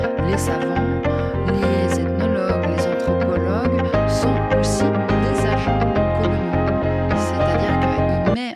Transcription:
Already playing: A#3 C4 F4 C5 D#5
0.04 A#3
0.18 F1 A#3 C4 F4 C5, muted clean electric guitar stroke
0.33 D4
0.47 A#3 C4 F4 C5, muted clean electric guitar stroke
0.62 C4
0.76 F1 A#3 C4 F4 C5
1.05 F1 A#3 C4 D4 F4 D5
1.19 muted clean electric guitar stroke
1.33 F1 A#3 C4 F4 G4
1.48 A#3
1.63 F2 A#3 C4 F4 C5
1.91 A#3 C4 F4 C5
2.06 muted clean electric guitar stroke
2.20 A#3 C4 F4 C5, muted clean electric guitar stroke
2.49 F2 A#3 C4 F4 D#5
2.64 D4
2.78 A#3 C4 F4 C5
2.93 muted clean electric guitar stroke
3.06 F2 A#3 C4 F4 C5
3.21 A#3
3.35 F2 A#3 C4 F4 C5, muted clean electric guitar stroke
3.64 F2 A#3 C4 F4 C5
3.79 C4
3.93 G#1 G#2 G#3 C4 D#4 G4 G#4 D#5
4.22 G#1 A#3 C4 D#4 G4 G#4 D#5
4.37 muted clean electric guitar stroke
4.50 G#1 C4 D#4 G4 G#4 D#5
4.79 G#2 C4 D#4 G4 G#4 A#4, muted clean electric guitar stroke
4.95 G3
5.08 G#1 G#3 C4 D#4 G4 G#4 D#5
5.38 G#1 C4 D#4 G4 G#4 D#5, muted clean electric guitar stroke
5.52 C4
5.66 G#1 C4 D#4 G4 G#4 F5, muted clean electric guitar stroke
5.81 A#3
5.95 F1 F3 G#3 C4 D#4 F4 G#4 D#5
6.25 F3
6.53 F1 C4 D#4 F4 G#4 D#5, muted clean electric guitar stroke
6.68 G3
6.82 F1 C4 D#4 F4 G#4 D#5
7.11 F2 G#3 C4 D#4 F4 G#4 D#5
7.39 F1 C4 D#4 F4 G#4 D#5
7.54 A#3
7.68 F1 C4 D#4 F4 G#4 D#5, muted clean electric guitar stroke
7.83 C4
7.97 F1 C4 D#4 F4 G#4 D#5 G5
8.26 A#1 A#2 G#3 A#3 D4 F4 G#4 D5 G#5

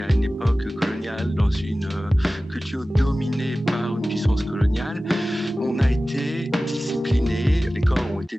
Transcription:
Already playing: G3 G#3 D#4 F4
0.10 C4 G4, kick, closed hi-hat
0.45 kick, closed hi-hat
0.70 closed hi-hat
0.82 finger snap, snare, closed hi-hat
1.17 F2 D#3 G#3, closed hi-hat
1.40 kick
1.55 closed hi-hat
1.91 closed hi-hat
2.12 kick
2.25 finger snap, snare, closed hi-hat
2.62 closed hi-hat
2.90 G4
2.95 A#2 D#3 G#3 C4 G#4, kick, closed hi-hat
3.33 closed hi-hat
3.56 closed hi-hat
3.66 G#3 F4, finger snap, snare, closed hi-hat
4.02 G3 D#4, closed hi-hat
4.25 kick
4.40 closed hi-hat
4.61 kick
4.76 closed hi-hat
5.05 E4
5.09 G#3 F4, finger snap, snare, closed hi-hat
5.47 closed hi-hat
5.57 A#3 G4
5.81 C3 D#3 A#3, kick, closed hi-hat
6.18 closed hi-hat
6.53 D4 A#4, finger snap, snare, closed hi-hat
6.88 A#3 G4, closed hi-hat
7.11 kick, closed hi-hat
7.19 E4
7.24 F2 D#3 G#3 F4, closed hi-hat
7.47 kick
7.62 closed hi-hat
7.83 kick, closed hi-hat
7.96 finger snap, snare, closed hi-hat

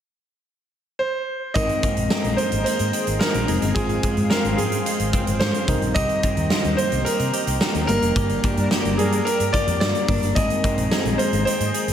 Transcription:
0.99 C5
1.54 G#1 D#3 G#3 C4 D#4 G#4 A#4 C5 D#5 A#5, kick, closed hi-hat
1.69 closed hi-hat
1.83 A#3, kick, closed hi-hat
1.97 A#1, closed hi-hat
2.10 C4, snare
2.24 A#1, closed hi-hat
2.37 D#3 C5, closed hi-hat
2.52 G#1, closed hi-hat
2.64 A#3 C5, muted fingered electric bass stroke, closed hi-hat
2.79 G#2, closed hi-hat
2.93 C4, closed hi-hat
3.07 G#1, closed hi-hat
3.19 D#3 A#4, snare
3.34 A#1, closed hi-hat
3.48 F1 G#3 C4 D#4 A#4, closed hi-hat
3.62 G1 A#3, closed hi-hat
3.75 G#1 F3 G#3 C4 F4 G#4 C5 F5 C6, kick, closed hi-hat
3.89 closed hi-hat
4.03 G#3, kick, closed hi-hat
4.17 G#2, closed hi-hat
4.30 C4 A#4, snare
4.45 G#1, closed hi-hat
4.57 G#2 F3 G#4, closed hi-hat
4.72 closed hi-hat
4.86 G#3, closed hi-hat
5.00 G#1, closed hi-hat
5.13 C4, kick, closed hi-hat
5.27 G#1, closed hi-hat
5.39 G#2 F3 C5, snare
5.54 closed hi-hat
5.68 C2 D#3 G3 C4 D#4 G4 A#4 D#5 A#5, kick, closed hi-hat
5.82 A#1, closed hi-hat
5.94 C2 D#3 G4 D#5, kick, closed hi-hat
6.09 closed hi-hat
6.23 C4, kick, closed hi-hat
6.37 D#2, closed hi-hat
6.50 F4, snare
6.64 D#2 G4, closed hi-hat
6.77 A#3 C5, closed hi-hat
6.92 C2, closed hi-hat
7.05 C4 A#4, muted fingered electric bass stroke, closed hi-hat
7.19 C3, closed hi-hat
7.33 G4, closed hi-hat
7.47 C2, closed hi-hat
7.61 A#3, snare
7.75 D#2, closed hi-hat
7.87 G1 G3 A#3 D4 A#4 D5, closed hi-hat
8.02 F1, closed hi-hat
8.16 G1 A#3 G4, kick, closed hi-hat
8.29 closed hi-hat
8.43 D4, kick, closed hi-hat
8.57 G2 G3 D4 A#4, closed hi-hat
8.71 G4, snare
8.85 G1, closed hi-hat
8.97 G2 G3 A#3 D4 G#4 A#4, closed hi-hat
9.12 closed hi-hat
9.25 D4 A#4, closed hi-hat
9.40 G2, closed hi-hat
9.53 F4 D5, kick, closed hi-hat
9.67 F2 G4, closed hi-hat
9.80 G2 A#3 D5, snare
9.95 closed hi-hat
10.08 G1 G3 A#3 D4 A#4, kick, open hi-hat
10.22 G1, closed hi-hat
10.35 G#1 D#3 G#3 C4 D#4 G#4 A#4 C5 D#5, kick, closed hi-hat
10.50 closed hi-hat
10.64 C4, kick, closed hi-hat
10.78 A#1, closed hi-hat
10.91 G#4, snare
11.05 A#1, closed hi-hat
11.18 A#3 C5, closed hi-hat
11.33 G#1, closed hi-hat
11.45 C4 C5, closed hi-hat
11.60 G#2, closed hi-hat
11.74 G#4, closed hi-hat
11.88 G#1, closed hi-hat

